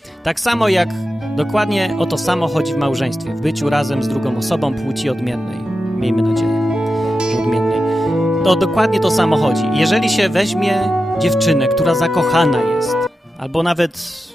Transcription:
0.52 steel-string acoustic guitar A2
0.87 steel-string acoustic guitar E4
1.22 steel-string acoustic guitar C#4
1.56 steel-string acoustic guitar G#4
1.90 steel-string acoustic guitar E4
2.25 steel-string acoustic guitar B4
2.59 steel-string acoustic guitar E4
2.93 steel-string acoustic guitar E3
3.26 steel-string acoustic guitar A2
3.61 steel-string acoustic guitar D4
3.96 steel-string acoustic guitar A3
4.30 steel-string acoustic guitar F#4
4.64 steel-string acoustic guitar D4
4.98 steel-string acoustic guitar F#4
5.33 steel-string acoustic guitar D4
5.66 steel-string acoustic guitar F#3
6.01 steel-string acoustic guitar A2
6.05 flugelhorn E4
6.36 steel-string acoustic guitar C#4
6.70 steel-string acoustic guitar E4, flugelhorn A4
7.04 steel-string acoustic guitar C#4
7.20 steel-string acoustic guitar E4
7.39 steel-string acoustic guitar E4, flugelhorn A4
7.74 steel-string acoustic guitar C#4
8.06 steel-string acoustic guitar E3, flugelhorn B4
8.41 steel-string acoustic guitar C#4
8.74 steel-string acoustic guitar A2, flugelhorn A4
9.10 steel-string acoustic guitar A3
9.44 steel-string acoustic guitar D4, flugelhorn F#4
9.78 steel-string acoustic guitar D4
10.12 steel-string acoustic guitar D4
10.47 flugelhorn F#4
10.81 steel-string acoustic guitar G#2
11.15 steel-string acoustic guitar A2, flugelhorn C#5
11.49 steel-string acoustic guitar B2
11.84 steel-string acoustic guitar B3, flugelhorn B4
12.17 steel-string acoustic guitar D4
12.52 steel-string acoustic guitar F#4, flugelhorn A4
12.86 steel-string acoustic guitar D4, flugelhorn B4

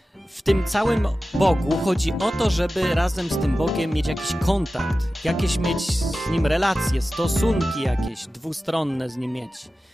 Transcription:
0.48 fingered electric bass D2, tine electric piano F3 C4 D4 E4, clean electric guitar E4 F4 C5, kick, shaker
0.61 shaker
0.73 open hi-hat
0.85 fingered electric bass D2, clean electric guitar E4 F4 C5, shaker
0.97 kick, shaker
1.09 shaker
1.21 muted clean electric guitar stroke, open hi-hat
1.34 fingered electric bass D2, tine electric piano F3 C4 D4, shaker
1.46 fingered electric bass A1, clean electric guitar E4 F4 C5, kick, shaker
1.59 shaker
1.71 fingered electric bass A1, tine electric piano F3 C4 D4 E4, muted clean electric guitar stroke, open hi-hat
1.83 muted clean electric guitar stroke, shaker
1.95 kick, shaker
2.08 fingered electric bass A1, tine electric piano F3 C4 D4 E4, shaker
2.20 clean electric guitar F4 A4 C5, open hi-hat
2.33 fingered electric bass D2, shaker
2.44 fingered electric bass D2, tine electric piano G3 A3 C4 F4, kick, shaker
2.58 shaker
2.69 open hi-hat
2.82 fingered electric bass D2, clean electric guitar F4 A4 C5, shaker
2.94 kick, shaker
3.08 shaker
3.18 muted clean electric guitar stroke, open hi-hat
3.31 fingered electric bass D2, tine electric piano G3 A3 C4 G4, shaker
3.43 fingered electric bass A1, clean electric guitar F4 A4 D5, kick, shaker
3.56 shaker
3.67 fingered electric bass A1, tine electric piano G3 A3 C4 F4, muted clean electric guitar stroke, open hi-hat
3.80 muted clean electric guitar stroke, shaker
3.92 kick, shaker
4.05 fingered electric bass A1, tine electric piano G3 A3 C4 F4, shaker
4.17 clean electric guitar F4 G#4 D5, muted fingered electric bass stroke, open hi-hat
4.29 fingered electric bass E2, shaker
4.41 fingered electric bass E2, tine electric piano F3 G#3 D4 E4, kick, shaker
4.54 shaker
4.66 open hi-hat
4.79 fingered electric bass E2, clean electric guitar F4 G#4 B4, shaker
4.90 kick, shaker
5.03 shaker
5.15 muted clean electric guitar stroke, open hi-hat
5.27 fingered electric bass E2, tine electric piano F3 G#3 D4 F4, shaker
5.39 fingered electric bass B1, clean electric guitar F4 G#4 D5, kick, shaker
5.53 shaker
5.64 fingered electric bass E1, tine electric piano F3 G#3 D4 E4, muted clean electric guitar stroke, open hi-hat
5.77 muted clean electric guitar stroke, shaker
5.89 kick, shaker
6.01 fingered electric bass E1, tine electric piano F3 G#3 D4 E4, shaker
6.13 clean electric guitar G4 A4 C5, open hi-hat
6.25 fingered electric bass A1, shaker
6.37 fingered electric bass A1, tine electric piano G3 A3 C4 E4, kick, shaker
6.50 shaker
6.63 open hi-hat
6.75 fingered electric bass A1, clean electric guitar G4 A4 C5, shaker
6.87 kick, shaker
7.00 shaker
7.11 clean electric guitar D5, muted clean electric guitar stroke, open hi-hat
7.24 fingered electric bass A1, tine electric piano G3 A3 C4 G4, kick, shaker
7.35 fingered electric bass E2, clean electric guitar G4 A4 D5 E5, kick, shaker
7.50 shaker
7.60 clean electric guitar E5, muted clean electric guitar stroke, open hi-hat
7.73 muted clean electric guitar stroke, shaker
7.85 clean electric guitar G5, kick, shaker
7.98 fingered electric bass A2, tine electric piano G3 A3 C4 A4, shaker

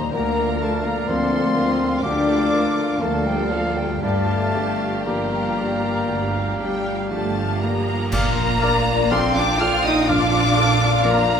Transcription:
Already playing: grand piano A#2 G3 D#4 G4, harp D3 G3 A#3 D#4, french horn section A#3, viola section D#4 G4, violin section C5 A#5, flute A#5
0.00 harp F3
0.05 harp F4
0.12 cello section D2, double bass section D2, grand piano D2, french horn section A#3, viola section D4 A#4, violin section A#4 A#5, clarinet D5, oboe F5, flute A#5
0.37 viola section F4 A4
0.60 french horn section A3, viola section D4 A#4, grand piano F4 A#4, flute A5, violin section A5
0.84 french horn section A#3, viola section F4 A4, flute A#5, violin section A#5
1.08 double bass section D2, cello section D2, grand piano F3 A#3 F4, french horn section C4, viola section D4 A#4, violin section A4 C6, flute C6
1.32 viola section F4 A4
1.55 viola section D4 A#4, violin section F4, grand piano F4 A#4
1.79 viola section F4 A4
2.02 double bass section D2, grand piano D2, cello section D2, french horn section D4, viola section D4 A#4, violin section G4 D6, clarinet D5, oboe F5, flute D6
2.27 viola section F4 A4
2.52 viola section D4 A#4, violin section F4, grand piano F4 A#4
2.77 viola section F4 A4
3.01 cello section D2, double bass section D2, grand piano F3 A#3 F4, french horn section A3, viola section D4 A#4, violin section A4 A5, clarinet D5, oboe F5, flute A5
3.26 french horn section G3, viola section F4 A4, violin section G5, flute G5
3.50 french horn section F3, grand piano A#3 F4, viola section D4 A#4, violin section F5, flute F5
3.76 french horn section G3, viola section F4 A4, violin section G5, flute G5
3.84 harp G2
3.89 harp G3
3.93 harp F4
3.98 cello section G2, viola section G4 D5, harp D5
4.02 double bass section G1, grand piano G2, french horn section A3, violin section G4 A5, clarinet D5, oboe F5, flute A5
4.27 viola section F4 F5
4.54 grand piano D4 G4, viola section G4 D5
4.79 viola section F4 F5
5.05 double bass section G1, cello section G2, grand piano F3 D4 G4, french horn section A#3, viola section G4 D5, clarinet D5, oboe F5, violin section A#5, flute A#5
5.31 viola section F4 F5
5.57 grand piano D4 G4, viola section G4 D5
5.83 viola section F4 F5
6.08 double bass section G1, grand piano D2, cello section G2, viola section G4 D5
6.33 viola section F4 F5
6.59 cello section G3, french horn section G3, grand piano D4 G4, viola section G4 D5, violin section G5
6.84 viola section F4 F5
7.10 double bass section G1, cello section G2 A3, grand piano F3 D4 G4, french horn section A3, viola section G4 D5, violin section A5
7.36 viola section F4 F5
7.62 french horn section A#3, cello section A#3, grand piano D4 G4, viola section G4 D5, violin section A#5
7.87 viola section F4 F5
8.12 double bass section A#1, grand piano A#2, harp A#2, viola section F3 D4, cello section A#3, french horn section A#3, violin section F4 F5 A#5, oboe D5, clarinet F5, flute F6, concert bass drum, crash
8.38 harp F3
8.62 grand piano D4 A#4, oboe D5, clarinet D5, flute F6
8.87 harp D5
9.11 grand piano F3 D4 A4, french horn section C4, cello section C4, oboe D5, clarinet G5, violin section C6, flute F6
9.36 cello section D4, french horn section D4, harp F4, violin section D6
9.60 grand piano D4 A4, cello section F4, french horn section F4, oboe D5, flute F6, violin section F6
9.84 harp F3, french horn section D#4, cello section D#4, violin section D#6
10.08 grand piano F2, harp A#2, cello section D4, french horn section D4, oboe D5, clarinet F5, violin section D6, flute F6
10.56 harp F3, grand piano D4 A4, oboe D5, flute F6
10.81 harp D5
11.03 grand piano F3 D4 A#4, french horn section A#3, cello section A#3, oboe D5, violin section A#5, flute F6
11.29 harp F4

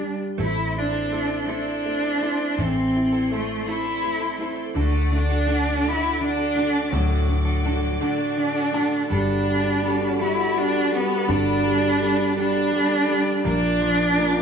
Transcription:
Already playing: fingered electric bass G1, grand piano D3 G3, cello D4
0.02 grand piano G3
0.38 fingered electric bass A1, clean electric guitar A3 C4 E4 A4, grand piano A3, string section A4 C5 E5 C6
0.42 cello E4
0.56 clean electric guitar C4 E4 A4
0.76 cello D4, grand piano E4
0.92 clean electric guitar C4 E4 A4
1.11 clean electric guitar A3 C4 E4 A4, grand piano A3
1.47 clean electric guitar A3 C4 E4 A4, grand piano E4
1.52 cello D4
1.66 clean electric guitar C4 E4 A4
1.85 grand piano A3
2.02 clean electric guitar C4 E4 A4
2.20 clean electric guitar A3 C4 E4 A4, grand piano E4
2.57 fingered electric bass A1, grand piano E3, clean electric guitar A3 C4 E4 A4, string section D5
2.61 cello C4
2.76 clean electric guitar C4 E4 A4
2.96 grand piano E4
3.12 clean electric guitar C4 E4 A4
3.30 clean electric guitar A3 C4 E4 A4, grand piano A3
3.35 cello A3
3.67 clean electric guitar A3 C4 E4 A4, grand piano E4, cello E4
3.85 clean electric guitar C4 E4 A4
4.03 grand piano A3
4.20 clean electric guitar C4 E4 A4
4.38 clean electric guitar A3 C4 E4 A4, grand piano E4
4.74 fingered electric bass D2, clean electric guitar D3 A3 D4 F#4 A4, grand piano D3, string section F#5 D6
4.79 cello A3
4.92 clean electric guitar D4 F#4 A4
5.12 grand piano D3, cello D4
5.29 clean electric guitar D4 F#4 A4
5.47 grand piano D3, clean electric guitar A3 D4 F#4 A4
5.83 clean electric guitar D3 A3 D4 F#4 A4, grand piano D3
5.88 cello E4
6.01 clean electric guitar D4 F#4 A4
6.20 grand piano D3, cello D4
6.37 clean electric guitar D4 F#4 A4
6.55 grand piano D3, clean electric guitar A3 D4 F#4 A4
6.92 fingered electric bass D2, grand piano A2, clean electric guitar D3 A3 D4 F#4 A4
6.96 cello F#3
7.09 clean electric guitar D4 F#4 A4
7.28 grand piano D3
7.45 clean electric guitar D4 F#4 A4
7.63 grand piano D3, clean electric guitar A3 D4 F#4 A4
8.00 clean electric guitar D3 A3 D4 F#4 A4, grand piano D3, cello D4
8.18 clean electric guitar D4 F#4 A4
8.37 grand piano D3 D5
8.54 clean electric guitar D4 F#4 A4
8.73 grand piano D3 A5, clean electric guitar A3 D4 F#4 A4
9.10 fingered electric bass G1, clean electric guitar G3 B3 D4 A4, grand piano G3, cello D4, french horn section F#4, string section A4 D5 A5 B5
9.47 grand piano G3
9.82 grand piano G3, clean electric guitar B3 D4 A4
10.19 grand piano G3, clean electric guitar G3 B3 D4 A4, cello E4
10.56 grand piano G3, cello D4
10.91 grand piano G3, cello B3, clean electric guitar D4 A4
11.27 fingered electric bass G1, grand piano D3, clean electric guitar G3 B3 D4 A4, cello D4
11.64 grand piano G3
12.00 grand piano G3, clean electric guitar B3 D4 A4
12.36 grand piano G3, clean electric guitar G3 B3 D4 A4, cello D4
12.72 grand piano G3
13.08 grand piano G3, clean electric guitar D4 G4 A4
13.44 fingered electric bass A#1, clean electric guitar A#2 F3 A#3 D4 F4 A#4, grand piano A#3, cello D4, french horn section F4, string section A#4 D6
13.81 grand piano F3
14.17 clean electric guitar A#3 D4 F4 A#4, grand piano A#3

